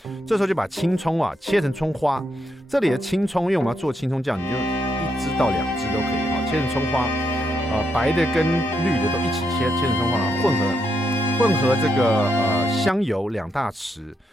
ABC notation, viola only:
X:1
M:3/4
L:1/8
Q:1/4=84
K:Cm
V:1 name="Viola"
z2 G,2 G,2 | z2 G,2 G,2 | C2 C4 | C4 C2 |
C2 C4 | C4 C2 |]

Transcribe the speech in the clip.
这时候就把青葱啊切成葱花。这里的青葱，因为我们要做青葱酱，你就一支到两支都可以哈，切成葱花。白的跟绿的都一起切，切成葱花，然后混合，混合这个呃香油两大匙，